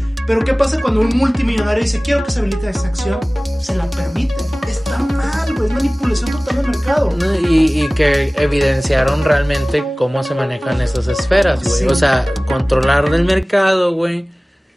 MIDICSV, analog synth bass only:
0, 0, Header, 1, 2, 480
1, 0, Start_track
1, 0, Tempo, 468750
1, 1377, Time_signature, 4, 2, 24, 8
1, 13751, End_track
2, 0, Start_track
2, 0, Title_t, "Analog synth bass"
2, 0, Program_c, 0, 38
2, 177, Note_on_c, 0, 37, 80
2, 348, Note_off_c, 0, 37, 0
2, 657, Note_on_c, 0, 37, 87
2, 828, Note_off_c, 0, 37, 0
2, 1137, Note_on_c, 0, 37, 85
2, 1308, Note_off_c, 0, 37, 0
2, 1618, Note_on_c, 0, 37, 98
2, 1788, Note_off_c, 0, 37, 0
2, 2097, Note_on_c, 0, 37, 82
2, 2268, Note_off_c, 0, 37, 0
2, 2577, Note_on_c, 0, 32, 84
2, 2748, Note_off_c, 0, 32, 0
2, 3057, Note_on_c, 0, 37, 85
2, 3228, Note_off_c, 0, 37, 0
2, 3536, Note_on_c, 0, 37, 100
2, 3707, Note_off_c, 0, 37, 0
2, 4017, Note_on_c, 0, 37, 81
2, 4188, Note_off_c, 0, 37, 0
2, 4497, Note_on_c, 0, 37, 87
2, 4668, Note_off_c, 0, 37, 0
2, 4976, Note_on_c, 0, 37, 86
2, 5147, Note_off_c, 0, 37, 0
2, 5456, Note_on_c, 0, 37, 104
2, 5627, Note_off_c, 0, 37, 0
2, 5937, Note_on_c, 0, 37, 81
2, 6108, Note_off_c, 0, 37, 0
2, 6416, Note_on_c, 0, 37, 89
2, 6587, Note_off_c, 0, 37, 0
2, 6896, Note_on_c, 0, 37, 86
2, 7068, Note_off_c, 0, 37, 0
2, 7376, Note_on_c, 0, 37, 101
2, 7547, Note_off_c, 0, 37, 0
2, 7857, Note_on_c, 0, 37, 82
2, 8028, Note_off_c, 0, 37, 0
2, 8336, Note_on_c, 0, 37, 94
2, 8507, Note_off_c, 0, 37, 0
2, 8817, Note_on_c, 0, 37, 89
2, 8988, Note_off_c, 0, 37, 0
2, 9297, Note_on_c, 0, 37, 103
2, 9468, Note_off_c, 0, 37, 0
2, 9777, Note_on_c, 0, 37, 82
2, 9948, Note_off_c, 0, 37, 0
2, 11217, Note_on_c, 0, 37, 106
2, 11388, Note_off_c, 0, 37, 0
2, 11697, Note_on_c, 0, 37, 81
2, 11868, Note_off_c, 0, 37, 0
2, 12177, Note_on_c, 0, 37, 89
2, 12348, Note_off_c, 0, 37, 0
2, 12658, Note_on_c, 0, 37, 87
2, 12828, Note_off_c, 0, 37, 0
2, 13137, Note_on_c, 0, 37, 101
2, 13308, Note_off_c, 0, 37, 0
2, 13618, Note_on_c, 0, 37, 84
2, 13751, Note_off_c, 0, 37, 0
2, 13751, End_track
0, 0, End_of_file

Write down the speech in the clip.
Pero ¿qué pasa cuando un multimillonario dice, quiero que se habilite esa acción? Se la permiten. Está mal, güey. Es manipulación total de mercado. No, y, y que evidenciaron realmente cómo se manejan esas esferas, güey. Sí. O sea, controlar del mercado, güey.